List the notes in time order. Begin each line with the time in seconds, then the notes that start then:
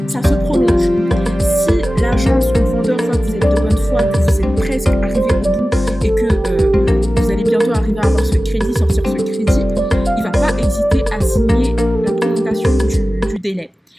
Already playing: C3 G3 D4
0.10 shaker
0.24 F1 F3 G3 C4 G4 D5, kick, shaker
0.53 F4 C5, high conga, shaker
0.68 F1 F3 G3 C4 G4, kick, cross-stick, shaker
0.82 shaker
0.98 high conga
1.11 G1 F3 G3 C4 G4 C5 D5, cross-stick, low conga, shaker
1.26 cross-stick, high conga, shaker
1.40 kick, shaker
1.68 F1 A4, kick, cross-stick, high conga, shaker
1.83 C5, cross-stick, shaker
1.97 G4, kick, low conga, shaker
2.12 A1 F3 G3 C4 G4, high conga
2.26 A#1 F3 A#3 D4 A#4 C5, low conga, shaker
2.41 shaker
2.55 F3 A#3 D4 A#4, kick, shaker
2.84 A4, high conga, shaker
2.99 F3 A#3 D4 A#4, cross-stick, shaker
3.13 kick, shaker
3.28 high conga
3.41 C2 C3 G3 C4 D4 A4 C5 D5, cross-stick, low conga, shaker
3.56 cross-stick, high conga, shaker
3.70 G1 D5, kick, shaker
3.99 G4, cross-stick, high conga, shaker
4.14 D2, cross-stick, shaker
4.28 C2 G4, kick, cross-stick, low conga, shaker
4.43 G3 C4 D4 C5, high conga
4.57 E1 A4, low conga, shaker
4.72 shaker
4.86 F1 G3 C4 F4 C5 D5, kick, shaker
5.15 C5, high conga, shaker
5.29 F1 G3 C4 F4 C5, kick, cross-stick, shaker
5.44 D5, shaker
5.59 high conga
5.72 G1 G3 C4 F4 C5, cross-stick, open hi-hat, shaker
5.87 cross-stick, high conga, shaker
6.01 A4, kick, shaker
6.30 F1 G4 A4, kick, cross-stick, high conga, shaker
6.45 cross-stick, shaker
6.59 G4, kick, low conga, shaker
6.74 A1 G3 C4 F4 C5, high conga
6.87 A#1 F3 A#3 D4 A#4, low conga, shaker
7.03 A#4, shaker
7.16 F3 A#3 D4 A#4, kick, shaker
7.46 A4, high conga, shaker
7.60 F3 A#3 D4 A#4, cross-stick, shaker
7.75 kick, shaker
7.90 high conga
8.03 C2 G3 C4 D4 A4 C5, cross-stick, open hi-hat, shaker
8.18 cross-stick, high conga, shaker
8.32 G1, kick, shaker
8.61 G4, cross-stick, high conga, shaker
8.76 D2, cross-stick, shaker
8.90 G4, kick, low conga, shaker
9.04 G3 C4 D4 C5, high conga
9.19 A4, low conga, shaker
9.33 shaker
9.47 F1 G3 C4 F4 C5 D5, kick, shaker
9.76 C5 D5, high conga, shaker
9.91 F1 G3 C4 F4 C5, kick, cross-stick, shaker
10.05 F5, shaker
10.20 high conga
10.34 G1 G3 C4 F4 C5 D5, cross-stick, open hi-hat, shaker
10.48 cross-stick, high conga, shaker
10.63 kick, shaker
10.91 F1 A4, kick, cross-stick, high conga, shaker
11.06 cross-stick, shaker
11.20 G4 C5, kick, low conga, shaker
11.36 A1 A#4, high conga
11.49 A#1 F3 A#3 D4 A#4, low conga, shaker
11.64 shaker
11.78 F3 A#3 D4 A#4, shaker
11.95 A4
12.07 G4 A4, high conga, shaker
12.22 F3 A#3 D4 A#4, cross-stick, shaker
12.36 shaker
12.51 high conga
12.64 C2 G3 C4 D4 A4 C5, cross-stick, open hi-hat, shaker
12.79 cross-stick, high conga, shaker
12.94 G1, shaker
13.22 G4, cross-stick, high conga, shaker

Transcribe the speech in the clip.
Ça se prolonge. Si l'agence ou le vendeur voit que vous êtes de bonne foi, que vous êtes presque arrivé au bout et que euh, vous allez bientôt arriver à avoir ce crédit, sortir ce crédit, il ne va pas hésiter à signer la prolongation du, délai.